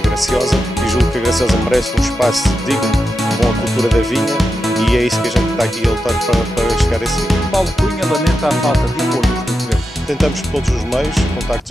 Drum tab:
CC |----------------|----------------|----------------|----------------|
HH |xxoxxxoxxxoxxxox|xxoxxxoxxxoxxxox|xxoxxxoxxxoxxxox|xxoxxxoxxxoxxxox|
TB |xx-xxx-xxx-xxx-x|xx-xxx-xxx-xxx-x|xx-xxx-xxx-xxx-x|xx-xxx-xxx-xxx-x|
SD |----o-o-----o---|----o------oo---|----o-------o---|----o------oo---|
BD |o---o---o---o---|o---o---o---o---|o---o---o---o---|o---o---o---o---|

CC |----------------|x---------------|
HH |xxoxxxoxxxoxxxox|xxxxxxxxxxxxxxxx|
TB |xx-xxx-xxx-xxx-x|----------------|
SD |----o-o-----o---|----o------oo---|
BD |o---o---o---o---|o---o---o---o---|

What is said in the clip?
Graciosa, que julgo que a Graciosa merece um espaço digno com a cultura da vinha e é isso que a gente está aqui a lutar para, para, chegar a esse fim. Paulo Cunha lamenta a falta de apoios do Governo. Tentamos por todos os meios, contactos